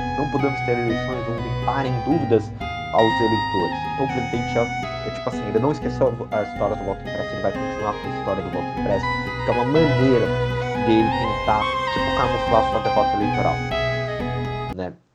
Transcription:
Already playing: upright bass E1, nylon-string guitar B3, soprano saxophone G#5
0.39 upright bass B1, nylon-string guitar G#4, soprano saxophone F#5
0.88 upright bass E1, nylon-string guitar B3, soprano saxophone D#5
1.12 nylon-string guitar G#4, soprano saxophone C#5
1.37 upright bass B1, nylon-string guitar B3, soprano saxophone B4
1.62 nylon-string guitar G#4
1.87 nylon-string guitar B3, soprano saxophone G5
2.11 upright bass G#1, nylon-string guitar A#3
2.60 upright bass D#2, nylon-string guitar G#4, soprano saxophone F5
2.98 soprano saxophone A#5
3.10 upright bass G#1, nylon-string guitar C4
3.35 nylon-string guitar G#4
3.59 upright bass D#2, nylon-string guitar C4
3.72 soprano saxophone G#5
3.84 nylon-string guitar G#4
4.09 nylon-string guitar C4, soprano saxophone F#5
4.33 upright bass E1, nylon-string guitar B3
4.82 upright bass B1, nylon-string guitar G#4, soprano saxophone E5
5.32 upright bass E1, nylon-string guitar B3, soprano saxophone G#4
5.57 nylon-string guitar G#4
5.81 upright bass B1, nylon-string guitar B3
6.07 nylon-string guitar G#4
6.31 nylon-string guitar B3, soprano saxophone F5
6.54 upright bass F1, nylon-string guitar C4, viola G#4
7.05 upright bass C2, nylon-string guitar G#4, soprano saxophone D#5
7.54 upright bass F1, nylon-string guitar C4, soprano saxophone C5
7.80 nylon-string guitar G#4
7.92 soprano saxophone A#4
8.03 upright bass C2, nylon-string guitar C4, soprano saxophone G#4
8.28 nylon-string guitar G#4
8.40 soprano saxophone F5
8.53 nylon-string guitar C4, soprano saxophone G#5
8.77 upright bass E1, nylon-string guitar B3, viola B4
8.91 soprano saxophone A#5
9.03 soprano saxophone B5
9.26 upright bass B1, nylon-string guitar G#4
9.39 soprano saxophone A#5
9.52 soprano saxophone G#5
9.75 upright bass E1, nylon-string guitar B3, soprano saxophone E5
10.00 nylon-string guitar G#4
10.13 soprano saxophone C#5
10.25 upright bass B1, nylon-string guitar B3, soprano saxophone B4
10.50 nylon-string guitar G#4
10.62 soprano saxophone F#5
10.75 nylon-string guitar B3, soprano saxophone G#5
10.98 upright bass F1, nylon-string guitar C4, viola C5
11.12 soprano saxophone A#5
11.24 soprano saxophone C6
11.48 upright bass C2, nylon-string guitar G#4
11.61 soprano saxophone C#6
11.74 soprano saxophone C6
11.87 soprano saxophone A#5
11.97 upright bass F1, nylon-string guitar C4
12.23 nylon-string guitar G#4, soprano saxophone G#5
12.36 soprano saxophone G5
12.47 upright bass C2, nylon-string guitar C4
12.72 nylon-string guitar G#4
12.85 soprano saxophone G5
12.96 nylon-string guitar C4
13.21 upright bass E1, nylon-string guitar B3, viola G#4, soprano saxophone G#5
13.34 soprano saxophone F#5
13.70 upright bass B1, nylon-string guitar G#4, soprano saxophone E5
14.08 soprano saxophone D#5
14.19 upright bass E1, nylon-string guitar B3, soprano saxophone G#4
14.45 nylon-string guitar G#4
14.69 upright bass B1, nylon-string guitar B3

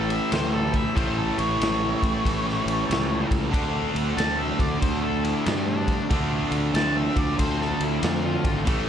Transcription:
Already playing: fingered electric bass A1, distorted electric guitar A2 E3 A3, tonewheel organ A3 C#4 G4
0.10 lead electric guitar E5, ride
0.32 fingered electric bass D2, lead electric guitar C5, snare, ride
0.53 lead electric guitar A4
0.74 lead electric guitar E5, kick, ride
0.95 fingered electric bass A1, distorted electric guitar A2 E3 A3, tonewheel organ C#4 G4 A4, lead electric guitar C5, kick, ride
1.18 lead electric guitar A4
1.38 fingered electric bass A1, lead electric guitar C#5, ride
1.60 fingered electric bass A1, snare, ride
2.03 fingered electric bass A1, kick, ride
2.25 fingered electric bass A1, kick, ride
2.49 snare
2.66 fingered electric bass A1, ride
2.90 fingered electric bass C#2, snare, ride
3.31 fingered electric bass C#2, kick, ride
3.51 fingered electric bass D2, distorted electric guitar D3 A3 D4, tonewheel organ C4 D4 F#4, kick, ride
3.95 fingered electric bass D2, ride
4.17 fingered electric bass D2, lead electric guitar A5, snare, ride
4.39 lead electric guitar E5
4.59 fingered electric bass D2, lead electric guitar D5, kick, ride
4.81 fingered electric bass D2, lead electric guitar C5, kick, ride
5.03 lead electric guitar A4
5.24 lead electric guitar E4, ride
5.46 fingered electric bass G2, lead electric guitar D4, snare, ride
5.69 lead electric guitar D4
5.88 kick, ride
6.10 fingered electric bass D2, distorted electric guitar D3 A3 D4, tonewheel organ C4 D4 F4, kick, ride
6.51 fingered electric bass D2, ride
6.74 fingered electric bass D2, lead electric guitar A5, snare, ride
6.97 lead electric guitar E5
7.16 fingered electric bass D2, lead electric guitar D5, kick, ride
7.38 fingered electric bass D2, lead electric guitar C5, kick, ride
7.62 lead electric guitar A4, snare
7.80 fingered electric bass D2, lead electric guitar E4, ride
8.03 fingered electric bass F2, lead electric guitar D4, snare, ride
8.25 lead electric guitar F4
8.45 fingered electric bass G#1, kick, ride
8.66 fingered electric bass A1, distorted electric guitar A2 E3 A3, tonewheel organ A3 C#4 G4, kick, ride

